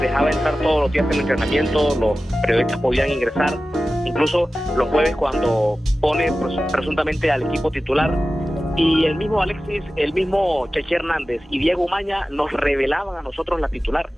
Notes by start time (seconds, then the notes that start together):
Already playing: G1 F4 G#4 B4 F5
0.19 G3 A#3 C#4 D#4 F4 G#4 B4 D#5
0.32 A#1 B4, kick, hi-hat pedal, ride
0.36 F4 G#4 F5
0.60 D#4 G#4 B4 D#5
0.70 C2
0.85 high tom
0.98 G3 A#3 D4 E4, high tom
1.11 G1, snare, hi-hat pedal
1.38 kick, crash
1.50 F1 G#3 B3 D#4 F4, kick
1.64 snare
1.77 snare
1.90 closed hi-hat
2.16 open hi-hat
2.29 A#1 F5, kick, open hi-hat
2.56 G#3 A#3 D#4 F4
2.69 closed hi-hat
2.95 E2 D#5, open hi-hat
3.08 D#2 C#5, kick, open hi-hat
3.35 F#3 A#3 C#4 F4 A#4
3.47 F#4, closed hi-hat
3.73 G#3 A#3 D#4 F4, open hi-hat
3.87 A#1, kick, open hi-hat
3.91 F4
4.16 A#4
4.26 closed hi-hat
4.53 F#4 F#5, open hi-hat
4.66 F1 F4 G#4 B4 F5, kick, open hi-hat
4.92 G#3 B3 D#4 F4 G#4 D#5 F5 G#5
5.05 closed hi-hat
5.32 G#3 A#3 D#4 F4, open hi-hat
5.45 A#1, kick, open hi-hat
5.86 closed hi-hat
6.13 F4 G#4 A#4 F5, open hi-hat
6.27 D#2 F#3 A#3 C#4 F4 F#4 A#4 C#5, kick, open hi-hat
6.58 F#4 C#5 D#5 F#5
6.69 closed hi-hat
7.12 A#1, kick, open hi-hat
7.41 G#3 A#3 D#4 F4
7.56 closed hi-hat
7.97 D#2
8.01 D#2 C#3 D#5
8.05 F#3 F4
8.49 G#4
8.56 C#5
8.65 F5
8.73 G#5
8.84 C#6
8.94 F6
9.06 G#6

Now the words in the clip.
dejaba entrar todos los días el entrenamiento, los periodistas podían ingresar, incluso los jueves cuando pone pres- presuntamente al equipo titular. Y el mismo Alexis, el mismo Cheche Hernández y Diego Maña nos revelaban a nosotros la titular.